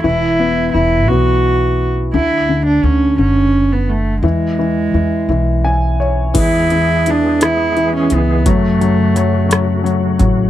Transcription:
<<
  \new Staff \with { instrumentName = "Cello" } { \time 6/8 \key e \mixolydian \tempo 4. = 57 e'4 e'8 fis'4 r8 | e'8. d'16 cis'8 cis'8. b16 a8 | gis2 r4 | e'4 d'8 e'8. cis'16 b8 |
a2 r4 | }
  \new Staff \with { instrumentName = "Tonewheel organ" } { \clef bass \time 6/8 \key e \mixolydian r2. | r2. | r2. | <e gis b gis'>2. |
<cis fis a fis'>2. | }
  \new Staff \with { instrumentName = "Upright piano" } { \time 6/8 \key e \mixolydian r2. | r2. | r2 gis''8 cis''8 | r2. |
r2. | }
  \new Staff \with { instrumentName = "Upright piano" } { \clef bass \time 6/8 \key e \mixolydian e8 b8 e8 b4. | d8 d8 d8 d4. | e8 e8 e8 e4. | e8 e8 e8 e8 e8 e8 |
fis8 fis8 fis8 fis8 fis8 fis8 | }
  \new Staff \with { instrumentName = "Upright bass" } { \clef bass \time 6/8 \key e \mixolydian e,,4 e,,8 b,,4. | d,4 d,8 fis,,4. | e,4 e,8 b,,4. | e,2~ e,8 cis,8 |
fis,2~ fis,8 a,,8 | }
  \new DrumStaff \with { instrumentName = "Drums" } \drummode { \time 6/8 r4. r4. | r4. r4. | r4. r4. | <cymc hh bd>8 hh8 hh8 <hh ss>8 hh8 hh8 |
<hh bd>8 hh8 <hh ss>8 <hh ss>8 hh8 <hh bd>8 | }
>>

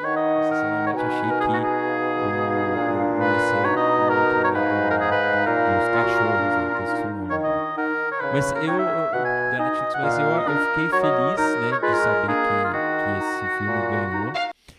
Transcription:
<<
  \new Staff \with { instrumentName = "Flute" } { \time 4/4 \key ees \minor \tempo 4 = 132 ges''2 aes''2 | f''1 | ais''2 f''2~ | f''2.~ f''8 r8 |
r4 ges''4 r4 g''4 | r4 aes''4 r4 bes''4 | r4 bes''4 ces'''4 bes''4 | r4 bes''4 r4 bes''4 | }
  \new Staff \with { instrumentName = "Violin section" } { \time 4/4 \key ees \minor r1 | r1 | r1 | r1 |
r1 | r1 | r1 | r2. r8 f''8 | }
  \new Staff \with { instrumentName = "Oboe" } { \time 4/4 \key ees \minor des''16 ees''8. bes'8. des''16 ces''8. bes'16 aes'16 ges'16 aes'8~ | aes'2~ aes'8 r8 ces''4 | des''16 dis''8. ais'8. des''16 ces''8. bes'16 aes'16 ces''8. | bes'2.~ bes'8 r8 |
des''16 ees''8. bes'8. des''16 ces''8. bes'16 des''16 fes''8. | ges''16 aes''8. ees''8. ges''16 f''8. ees''16 bes'4 | des''16 ees''8. bes'8. des''16 ces''16 bes'8. aes'8. f'16 | ges'2.~ ges'8 r8 | }
  \new Staff \with { instrumentName = "Clarinet" } { \time 4/4 \key ees \minor ees'1~ | ees'2 d'2 | dis'1~ | dis'4 f'16 ges'8. d'8. f'16 ees'8. d'16 |
r4 ees'4 r4 ees'4 | r4 ees'4 r4 d'4 | r4 ees'4 f'4 d'4 | r4 ees'4 r4 ees'4 | }
  \new Staff \with { instrumentName = "Bassoon" } { \clef bass \time 4/4 \key ees \minor ees2 ces2~ | ces2 bes,2 | b,2 aes,2 | bes,2.~ bes,8 r8 |
ees4 r4 des4 r4 | ces4 r4 bes,4 r4 | ges4 r4 aes4 bes4 | ees4 r4 bes,4 r4 | }
>>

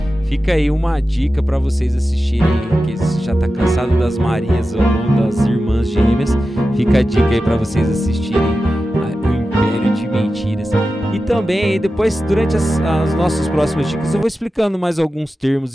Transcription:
<<
  \new Staff \with { instrumentName = "Viola section" } { \time 4/4 \key des \major \tempo 4 = 101 r1 | <ges ges'>8 <ges ges'>8 <ges ges'>8 r8 <ges ges'>8 <ges ges'>8 <ges ges'>8 <ges ges'>8 | <bes f'>8 <bes f'>8 <bes f'>8 r8 <bes f'>8 <bes f'>8 <bes f'>8 <bes f'>8 | <bes g'>8 <bes g'>8 <bes g'>8 r8 <bes g'>8 <bes g'>8 <bes g'>8 <bes g'>8 |
<c' bes'>8 <c' bes'>8 <c' bes'>8 r8 <c' bes'>8 <c' bes'>8 <c' bes'>8 <c' bes'>8 | <bes g'>1 | }
  \new Staff \with { instrumentName = "Analog synth pad" } { \time 4/4 \key des \major << { r1 | <ges bes'>1 | <aes aes'>1 | <g bes'>1 |
<aes c''>1 | <g bes'>1 | } \\ { r1 | <bes f'>1~ | <bes f'>1 | <bes ees'>1~ |
<bes ees'>1 | <bes ees'>1 | } >> }
  \new Staff \with { instrumentName = "Analog synth bass" } { \clef bass \time 4/4 \key des \major r1 | ees,8 ees8 ees8 ees,8 ees,8 ees,8 ees8 ees,8 | des,8 des8 des8 des,8 des,8 des,8 des8 des,8 | ees,8 ees8 ees8 ees,8 ees,8 ees,8 ees8 ees,8 |
aes,8 aes8 aes8 aes,8 aes,8 aes,8 aes8 aes,8 | r1 | }
  \new Staff \with { instrumentName = "Cello section" } { \clef bass \time 4/4 \key des \major r1 | ees,8 ees,8 ees,8 r8 ees,8 ees,8 ees,8 ees,8 | des,8 des,8 des,8 r8 des,8 des,8 des,8 des,8 | ees,8 ees,8 ees,8 r8 ees,8 ees,8 ees,8 ees,8 |
aes,8 aes,8 aes,8 r8 aes,8 aes,8 aes,8 aes,8 | ees,1 | }
  \new Staff \with { instrumentName = "Sub bass" } { \clef bass \time 4/4 \key des \major aes,,2 des,2 | r1 | r1 | r1 |
r1 | r1 | }
>>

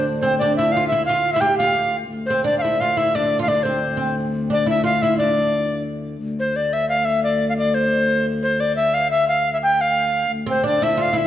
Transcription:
<<
  \new Staff \with { instrumentName = "Recorder" } { \time 6/8 \key d \minor \tempo 4. = 117 r8 c''8 d''8 e''8 f''8 e''8 | f''8. e''16 g''8 f''4. | r8 c''8 d''16. f''32 e''8 f''8 e''8 | d''8. f''16 d''8 c''4. |
r4 d''8 e''8 f''8 e''8 | d''2 r4 | r8 c''8 d''8 e''8 f''8 e''8 | d''8. f''16 d''8 c''4. |
r8 c''8 d''8 e''8 f''8 e''8 | f''8. e''16 g''8 f''4. | r8 c''8 d''8 e''8 f''8 e''8 | }
  \new Staff \with { instrumentName = "Oud" } { \time 6/8 \key d \minor r8 c'8 d'8 e'8 f'8 e'8 | f'8. e'16 g'8 f'4. | r8 c'8 d'8 e'8 f'8 e'8 | d'8. f'16 d'8 c'4 c'8 |
r4 d'8 e'8 f'8 e'8 | d'2 r4 | r2. | r2. |
r2. | r2. | r8 c'8 d'8 e'8 f'8 e'8 | }
  \new Staff \with { instrumentName = "Viola da gamba" } { \clef bass \time 6/8 \key d \minor d,2.~ | d,2. | d,2.~ | d,2.~ |
d,2.~ | d,2. | d,2.~ | d,2.~ |
d,2.~ | d,2. | d,2. | }
>>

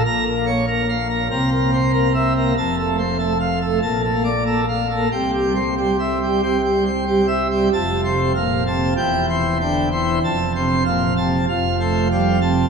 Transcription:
<<
  \new Staff \with { instrumentName = "Pipe organ" } { \time 4/4 \key f \major \tempo 4 = 95 \tuplet 3/2 { r8 bes'8 des''8 bes'8 f''8 bes'8 r8 bes'8 c''8 bes'8 e''8 bes'8 } | \tuplet 3/2 { r8 a'8 c''8 a'8 f''8 a'8 r8 a'8 d''8 a'8 f''8 a'8 } | \tuplet 3/2 { r8 g'8 c''8 g'8 e''8 g'8 g''8 g'8 c''8 g'8 e''8 g'8 } | r8 c''8 f''8 a''8 r8 c''8 g''8 c''8 |
r8 c''8 f''8 a''8 f''8 c''8 f''8 a''8 | }
  \new Staff \with { instrumentName = "Pipe organ" } { \clef bass \time 4/4 \key f \major << { <bes, bes''>8 bes16 r16 bes16 r8 bes16 <c bes''>8 bes16 r16 bes16 r8 bes16 | <f, a''>8 a16 r16 a16 r8 a16 <bes, a''>8 bes16 r16 bes16 r8 bes16 | <c g''>8 g16 r16 g16 r8 g16 c'16 r16 g16 r16 g16 r8 g16 | <f, a''>8 c8 bes,8 c8 <e, g''>8 e8 d8 e8 |
<f, a''>8 c8 bes,8 c8 f,8 a8 g8 c8 | } \\ { bes,,2 c,2 | f,,2 bes,,2 | c,1 | f,,2 e,,2 |
f,,2 f,,2 | } >> }
>>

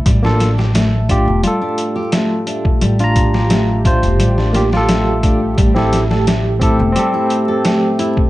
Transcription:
<<
  \new Staff \with { instrumentName = "Tine electric piano" } { \time 4/4 \key g \dorian \tempo 4 = 87 r16 <bes f' a'>8 r8. <f' g'>8 <f' a'>2~ | <f' a'>16 <f' bes''>4~ <f' bes''>16 <f' c''>4 <bes f' g'>16 <f' a'>4~ <f' a'>16 | r16 <c' g' a'>8 r8. <c' g' a'>8 <c' g' a'>2 | }
  \new Staff \with { instrumentName = "Analog synth pad" } { \time 4/4 \key g \dorian <a g'>1~ | <a g'>1~ | <a g'>1 | }
  \new Staff \with { instrumentName = "Nylon-string guitar" } { \time 4/4 \key g \dorian g16 d'8 g'16 a8 d'16 r16 g16 d'8 g'16 a8 d'16 r16 | g16 d'8 g'16 a8 d'16 r16 g16 d'8 g'16 a8 d'16 r16 | g16 e'8 a'16 a8 e'16 r16 g16 e'8 a'16 a8 e'16 r16 | }
  \new Staff \with { instrumentName = "Upright bass" } { \clef bass \time 4/4 \key g \dorian a,,4.~ a,,16 e,,16 r2 | a,,4.~ a,,16 e,,16 a,,2 | a,,4.~ a,,16 e,,16 r2 | }
  \new DrumStaff \with { instrumentName = "Drums" } \drummode { \time 4/4 <hh bd>16 sn16 <hh sn>16 sn16 <hh sn>8 <hh bd>8 hh8 hh8 <hh sn>8 hh16 bd16 | hh16 hh16 <hh bd>16 sn16 <hh sn>8 <hh bd>16 hh16 hh16 sn16 <hh sn>16 sn16 <hh sn>8 <hh bd>8 | <hh bd>16 sn16 <hh sn>16 sn16 <hh sn>8 <hh bd>8 hh8 hh8 <hh sn>8 hh16 bd16 | }
>>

